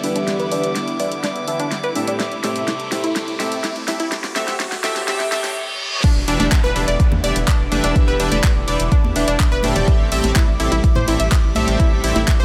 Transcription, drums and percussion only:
0.04 open hi-hat
0.16 closed hi-hat
0.28 snare, closed hi-hat
0.40 closed hi-hat
0.52 open hi-hat
0.64 closed hi-hat
0.76 snare, closed hi-hat
0.88 closed hi-hat
1.00 open hi-hat
1.12 closed hi-hat
1.24 snare, closed hi-hat
1.36 closed hi-hat
1.48 open hi-hat
1.60 closed hi-hat
1.72 snare, closed hi-hat
1.84 closed hi-hat
1.95 open hi-hat
2.08 closed hi-hat
2.20 snare, closed hi-hat
2.32 closed hi-hat
2.44 snare, open hi-hat
2.56 closed hi-hat
2.68 snare, closed hi-hat
2.80 closed hi-hat
2.92 snare, open hi-hat
3.04 closed hi-hat
3.16 snare, closed hi-hat
3.28 closed hi-hat
3.40 snare, open hi-hat
3.52 closed hi-hat
3.64 snare, closed hi-hat
3.76 closed hi-hat
3.88 snare, open hi-hat
4.00 closed hi-hat
4.12 snare, closed hi-hat
4.24 snare, closed hi-hat
4.36 snare, open hi-hat
4.48 snare, closed hi-hat
4.60 snare, closed hi-hat
4.72 snare, closed hi-hat
4.84 snare, open hi-hat
4.96 snare, closed hi-hat
5.08 snare, closed hi-hat
5.20 snare, closed hi-hat
5.32 snare, open hi-hat
5.44 snare, closed hi-hat
6.04 kick, closed hi-hat, crash
6.28 open hi-hat, ride
6.40 closed hi-hat, high conga
6.52 kick, clap, closed hi-hat
6.76 open hi-hat, ride
6.88 closed hi-hat
7.00 kick, closed hi-hat
7.12 high conga, low conga
7.24 open hi-hat, ride
7.36 closed hi-hat
7.48 kick, clap, closed hi-hat
7.72 open hi-hat, ride, high conga
7.84 closed hi-hat
7.96 kick, closed hi-hat
8.20 open hi-hat, ride
8.32 closed hi-hat, high conga
8.44 kick, clap, closed hi-hat
8.68 open hi-hat, ride
8.80 closed hi-hat
8.92 kick, closed hi-hat
9.04 high conga
9.16 open hi-hat, ride
9.28 closed hi-hat
9.40 kick, clap, closed hi-hat
9.63 open hi-hat, ride, high conga
9.76 closed hi-hat, low conga
9.88 kick, closed hi-hat
10.12 open hi-hat, ride
10.23 closed hi-hat, high conga
10.36 kick, clap, closed hi-hat
10.60 open hi-hat, ride
10.72 closed hi-hat
10.84 kick, closed hi-hat
10.95 high conga, low conga
11.08 open hi-hat, ride
11.20 closed hi-hat
11.32 kick, clap, closed hi-hat
11.55 open hi-hat, ride, high conga
11.68 closed hi-hat
11.80 kick, closed hi-hat
12.04 open hi-hat, ride
12.16 closed hi-hat, high conga
12.28 kick, clap, closed hi-hat

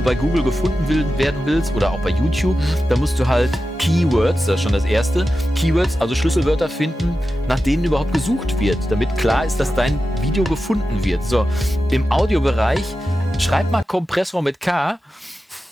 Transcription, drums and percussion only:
0.07 kick, closed hi-hat
0.36 closed hi-hat
0.65 kick, closed hi-hat
0.94 closed hi-hat
1.23 kick, cross-stick, closed hi-hat
1.80 kick, closed hi-hat
2.38 kick, closed hi-hat
2.67 closed hi-hat
2.96 kick, closed hi-hat
3.25 closed hi-hat
3.53 kick, cross-stick, closed hi-hat
4.11 kick, closed hi-hat
4.69 kick, closed hi-hat
4.98 closed hi-hat
5.27 kick, closed hi-hat
5.56 closed hi-hat
5.84 kick, cross-stick, closed hi-hat
6.13 closed hi-hat
6.42 kick, closed hi-hat
6.71 closed hi-hat
7.00 kick, closed hi-hat
7.28 closed hi-hat
7.57 kick, closed hi-hat
7.86 closed hi-hat
8.15 kick, cross-stick, closed hi-hat
8.72 kick, closed hi-hat
9.30 kick, closed hi-hat
9.59 closed hi-hat
9.88 kick, closed hi-hat
10.17 closed hi-hat
10.46 kick, cross-stick, closed hi-hat
11.03 kick, closed hi-hat
11.61 kick, closed hi-hat
11.90 closed hi-hat
12.19 kick, closed hi-hat
12.48 closed hi-hat
12.76 kick, cross-stick, closed hi-hat
13.34 kick, closed hi-hat

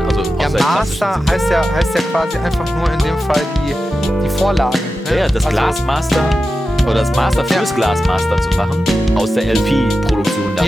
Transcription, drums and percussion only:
0.10 kick
0.25 closed hi-hat
0.58 finger snap, snare, closed hi-hat
0.92 closed hi-hat
1.27 kick, closed hi-hat
1.63 closed hi-hat
1.81 kick
1.97 finger snap, snare, closed hi-hat
2.31 closed hi-hat
2.51 kick, closed hi-hat
2.67 closed hi-hat
2.86 kick
3.00 kick, closed hi-hat
3.20 closed hi-hat
3.34 finger snap, snare, closed hi-hat
3.56 kick
3.67 open hi-hat
4.03 closed hi-hat
4.38 closed hi-hat
4.57 kick
4.72 finger snap, snare, closed hi-hat
5.06 closed hi-hat
5.27 kick, closed hi-hat
5.40 kick, closed hi-hat
5.76 closed hi-hat
5.96 closed hi-hat
6.10 finger snap, snare, closed hi-hat
6.32 kick
6.43 open hi-hat
6.79 kick, closed hi-hat
7.14 closed hi-hat
7.33 kick, closed hi-hat
7.48 finger snap, snare, closed hi-hat
7.82 closed hi-hat
8.03 kick, closed hi-hat
8.18 closed hi-hat
8.38 kick
8.52 kick, closed hi-hat
8.72 closed hi-hat
8.86 finger snap, snare, closed hi-hat
9.08 kick
9.20 closed hi-hat
9.41 closed hi-hat
9.55 closed hi-hat
9.90 closed hi-hat
10.09 kick
10.25 finger snap, snare, closed hi-hat
10.58 closed hi-hat

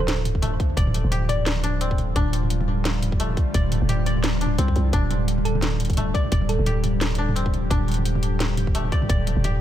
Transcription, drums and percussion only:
0.00 mid tom
0.08 snare, closed hi-hat
0.25 closed hi-hat, mid tom
0.35 kick
0.43 closed hi-hat, mid tom
0.60 kick, closed hi-hat
0.70 mid tom
0.77 kick, closed hi-hat
0.87 mid tom
0.94 closed hi-hat
1.12 closed hi-hat, mid tom
1.29 closed hi-hat, mid tom
1.46 snare, closed hi-hat
1.56 mid tom
1.64 closed hi-hat
1.81 closed hi-hat
1.91 kick
1.98 closed hi-hat, mid tom
2.16 kick, closed hi-hat, mid tom
2.33 closed hi-hat
2.43 mid tom
2.50 closed hi-hat
2.61 mid tom
2.85 snare, closed hi-hat, mid tom
3.03 closed hi-hat, mid tom
3.12 kick
3.20 closed hi-hat
3.30 mid tom
3.37 kick, closed hi-hat
3.54 kick, closed hi-hat
3.72 closed hi-hat, mid tom
3.89 closed hi-hat, mid tom
4.06 closed hi-hat
4.16 mid tom
4.24 snare, closed hi-hat
4.34 mid tom
4.37 closed hi-hat, mid tom
4.41 mid tom
4.46 mid tom
4.58 closed hi-hat, mid tom
4.68 kick
4.76 closed hi-hat, mid tom
4.93 kick, closed hi-hat, mid tom
5.11 closed hi-hat, mid tom
5.28 closed hi-hat
5.38 mid tom
5.45 closed hi-hat
5.55 mid tom
5.62 snare, closed hi-hat
5.80 closed hi-hat, mid tom
5.85 closed hi-hat
5.90 kick, closed hi-hat
5.93 closed hi-hat
5.97 closed hi-hat, mid tom
6.15 kick, closed hi-hat
6.24 mid tom
6.32 kick, closed hi-hat
6.41 mid tom
6.49 closed hi-hat
6.66 closed hi-hat, mid tom
6.84 closed hi-hat, mid tom
7.01 snare, closed hi-hat
7.11 closed hi-hat, mid tom
7.29 mid tom
7.36 closed hi-hat
7.46 kick
7.54 closed hi-hat, mid tom
7.71 kick, closed hi-hat, mid tom
7.88 closed hi-hat
7.92 closed hi-hat
7.94 closed hi-hat
7.98 mid tom
8.05 closed hi-hat
8.15 mid tom
8.23 closed hi-hat
8.40 snare, closed hi-hat, mid tom
8.57 closed hi-hat, mid tom
8.67 kick
8.75 closed hi-hat
8.85 mid tom
8.92 kick, closed hi-hat
9.02 mid tom
9.10 kick, closed hi-hat
9.27 closed hi-hat, mid tom
9.44 closed hi-hat, mid tom

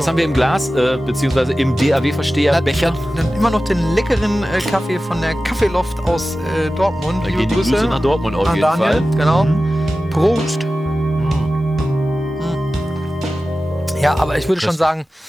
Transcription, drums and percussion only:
0.35 kick, closed hi-hat
1.30 kick, closed hi-hat
1.77 snare, closed hi-hat
2.73 kick, closed hi-hat
3.21 kick, closed hi-hat
4.16 kick, closed hi-hat
4.64 snare, closed hi-hat
5.59 kick, closed hi-hat
6.07 kick, closed hi-hat
7.02 closed hi-hat
7.49 snare, closed hi-hat
8.45 kick, closed hi-hat
8.92 kick, closed hi-hat
9.88 kick, closed hi-hat
10.36 snare, closed hi-hat
11.31 kick, closed hi-hat
11.79 kick, closed hi-hat
12.74 kick, closed hi-hat
13.21 snare, closed hi-hat
14.17 kick, closed hi-hat

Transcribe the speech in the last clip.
Was haben wir im Glas, äh, beziehungsweise im DAW-Versteher Becher? na- Dann immer noch den leckeren äh, Kaffee von der Kaffeeloft aus äh, Dortmund. Liebe gehen die Grüße Grüße nach Dortmund auf jeden Daniel, Fall. Mhm. Genau. Prost. Mm. Ja, aber ich würde schon sagen,